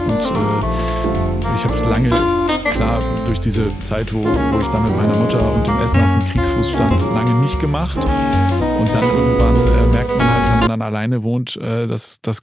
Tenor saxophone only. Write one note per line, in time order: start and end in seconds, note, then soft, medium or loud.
0.00 0.11 F4 medium
0.09 0.26 D4 medium
0.25 0.37 C4 medium
0.36 0.62 A#3 medium
0.63 1.38 A3 medium
1.44 1.71 A#3 medium
1.69 1.95 D4 medium
2.11 2.46 F4 medium
2.49 2.56 D#4 medium
2.65 2.70 D4 medium
2.76 3.51 C4 medium
4.25 4.38 F4 medium
4.37 4.51 C#4 medium
4.52 4.64 C4 medium
4.63 4.88 A#3 medium
4.89 5.64 G#3 medium
5.68 5.92 A#3 medium
5.94 6.19 C#4 medium
6.38 6.76 F4 medium
6.74 6.89 C#4 medium
6.90 6.95 C4 medium
7.01 7.76 A#3 medium
7.97 8.10 C4 medium
8.08 8.49 C#4 medium
8.51 8.60 F4 medium
8.62 8.85 D#4 medium
8.88 9.01 D#4 medium
9.02 10.04 B3 medium
10.09 10.18 B3 medium
10.20 10.59 C#4 medium
10.61 10.66 F4 medium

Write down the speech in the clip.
Und äh, ich habe es lange klar, durch diese Zeit, wo, wo ich da mit meiner Mutter und dem Essen auf dem Kriegsfuß stand, lange nicht gemacht. Und dann irgendwann äh, merkt man halt, wenn man dann alleine wohnt, äh, dass das